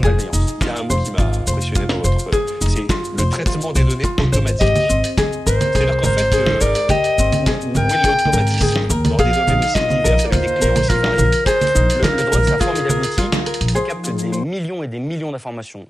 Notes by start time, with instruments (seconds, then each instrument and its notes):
Already playing: ukulele D#4 F4 C5
0.03 upright bass F1, ukulele G#4, kick, shaker
0.19 shaker
0.33 upright bass F1, ukulele D#4, shaker
0.47 shaker
0.61 ukulele F4, kick, snare, shaker
0.76 shaker
0.90 upright bass F1, ukulele C5, shaker
1.05 shaker
1.18 upright bass G#1, ukulele F4, kick, shaker
1.33 shaker
1.47 upright bass F1, ukulele C5, shaker
1.61 shaker
1.75 ukulele F4, kick, shaker
1.89 snare
2.04 upright bass F1, ukulele C5, shaker
2.19 shaker
2.32 ukulele G#4, kick, shaker
2.47 shaker
2.61 upright bass F1, ukulele D#4, shaker
2.75 shaker
2.89 ukulele F4, kick, snare, shaker
3.04 shaker
3.18 upright bass F1, ukulele C5, shaker
3.32 shaker
3.46 ukulele F4, kick, shaker
3.61 shaker
3.75 upright bass C2, ukulele C5, shaker
3.90 shaker
4.03 ukulele F4, kick, shaker
4.18 upright bass C2, snare
4.32 upright bass G#1, ukulele C5, shaker
4.47 shaker
4.60 upright bass G#1, ukulele G4, clarinet D#5, kick, open hi-hat, shaker
4.76 open hi-hat, low conga, shaker
4.89 upright bass G#1, ukulele C4, shaker
5.04 open hi-hat, shaker
5.18 ukulele G#4, kick, snare, open hi-hat, low conga, shaker
5.32 shaker
5.46 upright bass G#1, ukulele A#4, clarinet C5, shaker
5.61 open hi-hat, low conga, shaker
5.75 upright bass C2, ukulele G#4, kick, open hi-hat, shaker
6.03 upright bass G#1, ukulele A#4, clarinet C5, low conga, shaker
6.18 open hi-hat, shaker
6.32 ukulele G#4, kick, open hi-hat, shaker
6.47 snare, low conga
6.61 upright bass G#1, ukulele A#4, clarinet D5, shaker
6.75 open hi-hat, shaker
6.89 ukulele G4, clarinet D#5, kick, open hi-hat, low conga, shaker
7.04 open hi-hat, shaker
7.18 upright bass G#1, ukulele C4, shaker
7.32 open hi-hat, low conga, shaker
7.46 ukulele G#4, kick, snare, open hi-hat, shaker
7.61 shaker
7.75 upright bass G#1, ukulele A#4, clarinet G5, low conga, shaker
7.89 open hi-hat, shaker
8.04 ukulele G#4, kick, open hi-hat, shaker
8.19 open hi-hat, shaker
8.25 low conga
8.33 upright bass G#1, ukulele A#4, shaker
8.47 open hi-hat, shaker
8.50 open hi-hat
8.54 open hi-hat
8.58 kick, open hi-hat
8.61 ukulele G#4, open hi-hat, low conga, shaker
8.64 open hi-hat
8.68 open hi-hat
8.72 snare, open hi-hat
8.90 upright bass D#2, ukulele A#4, shaker
9.05 open hi-hat, low conga, shaker
9.19 upright bass A#1, ukulele G#4, clarinet F5, kick, open hi-hat, shaker
9.33 open hi-hat, shaker
9.48 upright bass A#1, ukulele D#4, low conga, shaker
9.62 open hi-hat, shaker
9.74 ukulele F4, clarinet D#5, kick, snare, open hi-hat, shaker
9.90 low conga, shaker
10.04 upright bass A#1, ukulele A#4, shaker
10.19 open hi-hat, shaker
10.25 clarinet D5
10.31 upright bass D#2, ukulele F4, clarinet C5, kick, open hi-hat, low conga, shaker
10.47 shaker
10.61 upright bass A#1, ukulele A#4, shaker
10.76 open hi-hat, low conga, shaker
10.89 ukulele F4, clarinet A#4, kick, open hi-hat, shaker
11.04 snare
11.18 upright bass A#1, ukulele A#4, low conga, shaker
11.32 open hi-hat, shaker
11.45 ukulele G#4, clarinet C5, kick, open hi-hat, shaker
11.61 open hi-hat, low conga, shaker
11.75 upright bass A#1, ukulele D#4, shaker
11.90 open hi-hat, shaker
12.03 ukulele F4, clarinet A#4, kick, snare, open hi-hat, low conga, shaker
12.18 open hi-hat, shaker
12.32 upright bass A#1, ukulele A#4, shaker
12.47 open hi-hat, low conga, shaker
12.60 ukulele F4, clarinet G#4, kick, open hi-hat, shaker
12.75 open hi-hat, shaker
12.89 ukulele A#4, low conga, shaker
13.03 open hi-hat, shaker
13.18 ukulele F4, kick, open hi-hat, shaker
13.32 snare, open hi-hat, low conga, shaker
13.46 ukulele A#4, closed hi-hat
13.54 closed hi-hat
13.61 upright bass A#1, closed hi-hat
13.68 closed hi-hat
13.74 analog synth pad F3 D#4 G#4, ukulele G#4 C5, synth texture A#5, shaker
13.90 shaker
14.04 ukulele F4, shaker
14.18 shaker
14.32 ukulele C5, shaker